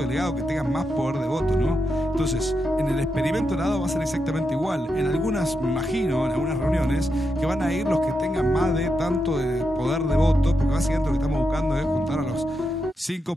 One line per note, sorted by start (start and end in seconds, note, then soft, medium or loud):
0.00 1.37 B1 medium
0.15 0.34 C#4 medium
0.40 0.59 D#4 medium
0.65 0.84 C#4 medium
0.90 1.09 D#4 medium
1.15 1.34 D#4 medium
1.39 3.10 F#1 medium
1.39 1.59 F#4 medium
1.64 1.83 E4 medium
1.90 2.09 D#4 medium
2.14 2.34 E4 medium
2.39 2.58 F#4 medium
2.65 2.84 D#4 medium
2.90 3.08 E4 medium
3.14 4.85 B1 medium
3.14 3.34 D#4 medium
3.39 3.58 C#4 medium
3.64 3.83 C#4 medium
3.88 4.08 D#4 medium
4.14 4.33 C#4 medium
4.38 4.57 D#4 medium
4.63 4.82 D#4 medium
4.89 6.59 F#1 medium
4.89 5.08 F#4 medium
5.13 5.32 E4 medium
5.38 5.57 D#4 medium
5.63 5.82 E4 medium
5.88 6.07 F#4 medium
6.12 6.32 D#4 medium
6.37 6.56 E4 medium
6.62 8.33 B1 medium
6.62 6.81 D#4 medium
6.86 7.06 C#4 medium
7.11 7.31 C#4 medium
7.36 7.56 D#4 medium
7.61 7.80 C#4 medium
7.85 8.05 D#4 medium
8.11 8.30 D#4 medium
8.36 10.07 F#1 medium
8.36 8.55 F#4 medium
8.61 8.80 E4 medium
8.86 9.05 D#4 medium
9.10 9.29 E4 medium
9.35 9.54 F#4 medium
9.60 9.79 D#4 medium
9.85 10.04 E4 medium
10.10 11.81 F#1 medium
10.10 10.29 D#4 medium
10.35 10.54 C#4 medium
10.60 10.79 C#4 medium
10.84 11.04 D#4 medium
11.09 11.28 C#4 medium
11.34 11.53 D#4 medium
11.58 11.78 D#4 medium
11.84 12.93 F#1 medium
11.84 12.03 D#4 medium
12.08 12.28 C#4 medium
12.33 12.52 D#4 medium
12.59 12.78 E4 medium
12.83 12.93 F#4 medium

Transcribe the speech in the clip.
delegados que tengan más poder de voto, ¿no? Entonces, en el experimento nada va a ser exactamente igual. En algunas, me imagino, en algunas reuniones, que van a ir los que tengan más de tanto de poder de voto, porque básicamente lo que estamos buscando es juntar a los cinco